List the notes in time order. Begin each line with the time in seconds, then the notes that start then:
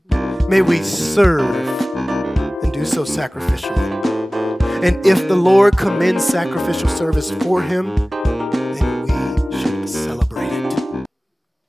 0.11 C2 D#4 F4 A#4 D5, kick, closed hi-hat
0.40 kick, closed hi-hat
0.55 C2
0.68 G2, snare, clap, closed hi-hat
0.96 D#2, closed hi-hat
1.24 kick, closed hi-hat
1.38 C2 D#4 F4 A#4 D5
1.52 C3, closed hi-hat
1.67 D#4 F4 A#4 D5
1.80 snare, clap, closed hi-hat
1.95 C2
2.08 C2 D#4 F4 A#4 D5, closed hi-hat
2.23 C#2
2.36 D2 E4 F4 G4 C5, kick, closed hi-hat
2.64 kick, closed hi-hat
2.79 D#2
2.92 snare, clap, closed hi-hat
3.07 D2
3.21 closed hi-hat
3.36 F2
3.49 kick, closed hi-hat
3.63 E4 F4 G4 C5
3.76 G2, kick, closed hi-hat
3.91 E4 F4 G4 C5
4.04 A2, snare, clap, closed hi-hat
4.32 A2 E4 F4 G4 C5, closed hi-hat
4.60 A#2 C#4 D#4 G#4 C5, kick, closed hi-hat
4.88 kick, closed hi-hat
5.03 A#2
5.16 D#3, snare, clap, closed hi-hat
5.45 C3, closed hi-hat
5.73 kick, closed hi-hat
5.87 A#2 C#4 D#4 G#4 C5
6.00 A#3, closed hi-hat
6.15 C#4 D#4 G#4 C5
6.29 snare, clap, closed hi-hat
6.44 C3
6.57 D#2 C#4 D#4 G#4 C5, closed hi-hat
6.72 E2
6.85 F2 D#4 G4 G#4 A#4, kick, closed hi-hat
7.13 kick, closed hi-hat
7.28 G2
7.41 snare, clap, closed hi-hat
7.56 F2
7.69 closed hi-hat
7.84 G#2
7.97 kick, closed hi-hat
8.11 D#4 G4 G#4 C5
8.25 A#2, kick, closed hi-hat
8.39 D#4 G4 G#4 A#4
8.53 C3 A#5, snare, clap, closed hi-hat
8.81 B2 D#4 G4 G#4 A#4, kick, closed hi-hat
9.09 C2 D4 D#4 F4 A#4, kick, closed hi-hat
9.37 kick, closed hi-hat
9.52 C2
9.65 G2, snare, clap, closed hi-hat
9.93 D#2, closed hi-hat
10.21 kick, closed hi-hat
10.36 C2 D4 D#4 F4 C5
10.49 C3, closed hi-hat
10.64 D4 D#4 F4 G4
10.77 snare, clap, closed hi-hat
10.92 C2